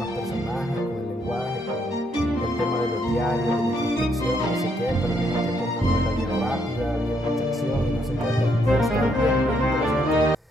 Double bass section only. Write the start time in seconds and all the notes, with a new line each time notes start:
0.31 D2
1.23 D#2
2.14 D#2
3.05 D2
3.97 C2
4.89 F1
5.82 F1
6.76 A#1
7.72 F1
8.67 C2
8.90 G#1
9.13 C2
9.60 C2
9.83 D2
10.06 D#2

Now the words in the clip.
los personajes, con el lenguaje, con el tema de los diarios, de la introspección, no sé qué, pero al mismo tiempo es una novela bien rápida, bien mucha acción y no sé qué. Eh, Está bien, bien interesante.